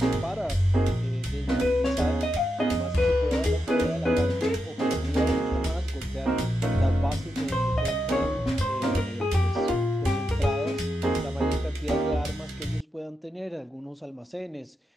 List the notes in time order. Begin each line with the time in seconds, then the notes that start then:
Already playing: A#1
0.01 A#3 C4 D#4 F#4 G#4, snare
0.12 G#1, ride
0.50 F#1, hi-hat pedal, ride
0.74 A#3 C4 D#4 F#4 G#4
0.86 A#1, ride
1.24 C2, hi-hat pedal, ride
1.48 B3 C#4 D#4 F4 B4, snare
1.60 C#2 B4, ride
1.84 C#5, snare
1.97 D#2 B3 C#4 D#4 F4 G#4, hi-hat pedal, ride
2.21 D#5, ride
2.34 G#2 F5, ride
2.58 B3 C#4 D#4 F4 G#4 D#5
2.70 F2, hi-hat pedal, ride
2.94 B4, kick, crash
3.08 C#2
3.31 A#4, snare, ride
3.44 D#2 G#4, hi-hat pedal, ride
3.67 B3 C#4 D#4 E4 G#4 B4, muted upright bass stroke, ride
3.80 E2 C#5, ride
4.05 B3 C#4 D#4 E4 G#4 B4
4.16 F#2, hi-hat pedal, ride
4.29 snare
4.41 A#4, snare, ride
4.54 G#2, ride
4.78 A#3 C4 D#4 F#4 G#4, snare
4.91 D#2, hi-hat pedal, ride
5.03 snare
5.14 A#3 C4 D#4 F#4 G#4, snare, ride
5.27 C2, snare, ride
5.52 muted upright bass stroke, kick
5.64 C#2, hi-hat pedal, ride
5.88 ride
6.01 C2, ride
6.25 A#3 C4 D#4 F#4 A#4
6.38 A#1, hi-hat pedal, ride
6.62 A3 C#4 D#4 F4 B4, ride
6.74 F1
7.11 G#1, hi-hat pedal, ride
7.36 snare, ride
7.48 A#1, ride
7.52 C5
7.72 kick
7.78 D#5
7.84 C2, hi-hat pedal, ride
7.88 D#5
8.09 A#3 C4 C#4 F4 G#4 C#5, ride
8.21 C#2
8.34 A#1
8.46 G#1, snare
8.58 G#2 C5, hi-hat pedal, ride
8.82 A#3 C#4 D#4 F4 A#4, snare, ride
8.94 G2 A#4, ride
9.21 G#4
9.31 F2 G4, hi-hat pedal, ride
9.55 A#3 C#4 D#4 F4 G4, muted upright bass stroke
9.68 A#2 F4, ride
10.05 G2 G4, snare, hi-hat pedal, ride
10.29 A#4, kick, ride
10.42 G#2 G#4, ride
10.66 snare
10.78 F2, hi-hat pedal, ride
11.02 A#3 C4 D#4 F#4 G#4, ride
11.15 D#2, ride
11.40 A#3 C4 D#4 F#4 G#4
11.51 C#2, hi-hat pedal, ride
11.75 ride
11.88 D#2 A#3 C#4 D#4 F4 G4, snare, ride
12.12 kick
12.25 C2, hi-hat pedal, ride
12.49 ride
12.62 A#1, ride